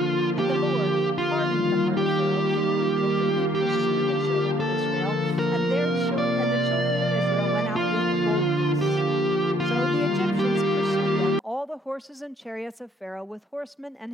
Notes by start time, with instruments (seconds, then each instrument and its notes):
Already playing: analog synth pad D3 F3 A#3 F4, lead electric guitar F4
0.39 lead electric guitar G4
1.18 lead electric guitar F4
1.44 analog synth pad D#3 G3
1.97 lead electric guitar G4
3.55 analog synth pad D3 F3, lead electric guitar G4
4.60 lead electric guitar A4
5.39 lead electric guitar A#4
5.65 analog synth pad C3 F4
6.18 lead electric guitar D5
7.76 analog synth pad D3, lead electric guitar F4
8.81 lead electric guitar G4
9.60 lead electric guitar F4
9.86 analog synth pad D#3 G3 A#3
10.39 lead electric guitar G4